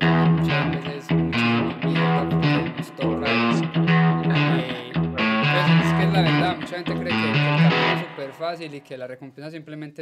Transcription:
\new Staff \with { instrumentName = "Overdriven electric guitar" } { \clef bass \time 4/4 \key e \mixolydian \tempo 4 = 125 e,8 e,16 e,16 d16 e,16 r8. e,8 ais,8 e,16 r16 e,16 | e,8 e,16 e,16 d16 e,16 r8. e,8 ais,8 e,16 r16 e,16 | e,8 e,16 e,16 d16 e,16 r8. e,8 a,8 d8 e16 | e,8 e,16 e,16 d16 e,16 r8. e,8 a,8 d8 e16 |
<e, b, e gis b e'>8 r2. r8 | }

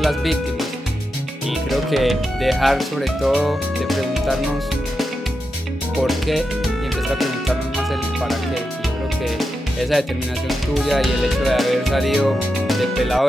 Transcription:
<<
  \new Staff \with { instrumentName = "Alto saxophone" } { \time 4/4 \key cis \minor \tempo 4 = 109 b'4 r2 dis''4 | fis''4 r8 e''8 cis''4 dis''4 | cis''8 b'4. r4 r16. ais'32 b'8 | a'8 fis'4 e'8 gis'4 e'4 |
dis'4 r2 r8 gis'8 | b'8 cis''8 dis''4 cis''4 b'8 a'8 | }
  \new Staff \with { instrumentName = "Clean electric guitar" } { \time 4/4 \key cis \minor e'16 r16 cis'16 r8 b16 b16 r8 cis'16 r16 e'16 b16 r8 gis16 | fis'16 r8 e'16 r16 cis'16 cis'16 r16 e'16 r8 b16 r16 cis'16 e'16 r16 | dis'16 r16 cis'16 r8 b16 b16 r8 cis'16 r16 dis'16 b16 r8 gis16 | a16 r8 e'16 r16 cis'16 cis'16 r16 e'16 r8 b16 r16 cis'16 fis'16 r16 |
e'16 r16 cis'16 r8 b16 b16 r8 cis'16 r16 e'16 b16 r8 gis16 | gis16 r8 dis'16 r16 cis'16 cis'16 r16 dis'16 r8 b16 r16 cis'16 fis'16 r16 | }
  \new Staff \with { instrumentName = "Tine electric piano" } { \time 4/4 \key cis \minor r1 | r1 | r1 | r1 |
r2 r8. <e' cis''>8 <fis' dis''>16 fis''16 <gis' e''>16~ | <gis' e''>16 r2. r8. | }
  \new Staff \with { instrumentName = "Tine electric piano" } { \time 4/4 \key cis \minor <e b cis' dis' gis'>4. r4 <e b cis' dis' ais' b'>4 r8 | <fis a cis' e' gis'>4. r4 <fis a cis' e' gis'>4 <e gis b dis' gis'>8~ | <e gis b dis' gis'>4 r4. <e gis b dis' ais' b'>4 r8 | <e a b bis cis' gis'>4. r4 <e a b cis' gis'>4 r8 |
<e b cis' dis' gis'>4. r2 r8 | <fis gis ais b dis' gis'>4 r8 <fis gis b dis' gis'>8 r16 <fis gis b dis' gis'>4~ <fis gis b dis' gis'>16 r8 | }
  \new Staff \with { instrumentName = "Sub bass" } { \clef bass \time 4/4 \key cis \minor cis,8 cis,8 r8 gis,8 cis16 r16 cis16 cis,16 gis,,16 r16 e,,16 eis,,16 | fis,,8 fis,,8 r8 cis,8 fis,8 e,8 fis,16 r16 e,,16 dis,,16 | e,,8 e,,8 r8 b,,8 e,8 dis,8 e,16 r16 e,,16 gis,,16 | a,,8 a,,8 r8 b,,8 e,8 dis,8 e,8 r8 |
cis,8 cis,8 r8 b,,8 r16 e,16 dis,16 e,16 e,,16 gis,,16 r16 gis,,16 | gis,,8 gis,,8 r8 dis,8 gis,8 fis,8 gis,16 r16 gis,,16 ais,,16 | }
  \new DrumStaff \with { instrumentName = "Drums" } \drummode { \time 4/4 <hh bd>16 hh16 <hh bd>16 hh16 sn16 hh16 <hh bd>16 hh16 hh16 hh16 hh16 hh16 sn16 tommh16 toml16 tomfh16 | <hh bd>8 <hh bd>16 <hh sn>16 sn8 <hh bd>16 <hh sn>16 hh8 hh16 hh16 sn16 hh16 <hh bd>16 <hh sn>16 | hh8 <hh bd>16 <hh sn>16 sn8 <hh bd>16 hh16 hh8 hh16 hh16 sn16 <hh bd>16 hh16 hh16 | <hh bd>8 <hh bd>16 hh16 sn8 <hh bd>16 hh16 hh8 hh16 hh16 sn8 hh16 hh16 |
<hh bd>8 <hh bd>16 <hh sn>16 sn8 <hho bd>16 hh16 hh8 hh16 hh16 sn16 bd16 <hho bd>16 hh16 | <cymc bd>16 hh16 <hh bd>16 hh16 sn8 <hh bd>16 hh16 hh8 hh16 hh16 sn8 hh16 hh16 | }
>>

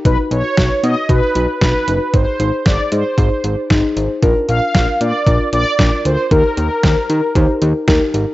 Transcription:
<<
  \new Staff \with { instrumentName = "Analog polysynth" } { \time 4/4 \key aes \lydian \tempo 4 = 115 b'8 cis''4 dis''8 b'4 b'4 | c''4 d''8 c''2 r8 | r8 f''4 d''4 d''4 c''8 | bes'8 bes'2. r8 | }
  \new Staff \with { instrumentName = "Synth keys" } { \time 4/4 \key aes \lydian <dis' fis' b'>8 <dis' fis' b'>8 <dis' fis' b'>8 <dis' fis' b'>8 <dis' fis' b'>8 <dis' fis' b'>8 <dis' fis' b'>8 <dis' fis' b'>8 | <ees' aes' c''>8 <ees' aes' c''>8 <ees' aes' c''>8 <ees' aes' d''>8 <ees' aes' c''>8 <ees' aes' c''>8 <ees' aes' c''>8 <ees' aes' c''>8 | <d' f' bes'>8 <d' f' bes'>8 <d' f' bes'>8 <d' f' bes'>8 <d' f' bes'>8 <d' f' bes'>8 <d' f' bes'>8 <d' f' bes'>8 | <ees' g' bes'>8 <ees' g' bes'>8 <ees' g'>8 <ees' g' bes'>8 <ees' g' c''>8 <ees' g' bes'>8 <ees' g' bes'>8 <ees' g' bes'>8 | }
  \new Staff \with { instrumentName = "Analog synth bass" } { \clef bass \time 4/4 \key aes \lydian b,,16 r16 b,,16 r16 b,,16 r16 b,16 r16 b,,16 r16 b,,16 r16 b,,16 r16 fis,,16 r16 | aes,,16 r16 aes,,16 r16 aes,,16 r16 aes,16 r16 aes,,16 r16 aes,,16 r16 aes,,16 r16 aes,,16 r16 | bes,,16 r16 bes,,16 r16 bes,,16 r16 bes,16 r16 bes,,16 r16 bes,,16 r16 bes,,16 r16 d,16 r16 | ees,16 r16 ees,16 r16 ees,16 r16 ees16 r16 ees,16 r16 ees,16 r16 ees,16 r16 aes,,16 r16 | }
  \new DrumStaff \with { instrumentName = "Drums" } \drummode { \time 4/4 <hh bd>8 hh8 <hh bd sn>8 hh8 <hh bd>8 hh8 <hh bd sn>8 hh8 | <hh bd>8 hh8 <hh bd sn>8 hh8 <hh bd>8 hh8 <hh bd sn>8 hh8 | <hh bd>8 hh8 <hh bd sn>8 hh8 <hh bd>8 hh8 <hh bd sn>8 hh8 | <hh bd>8 hh8 <hh bd sn>8 hh8 <hh bd>8 hh8 <hh bd sn>8 hh8 | }
>>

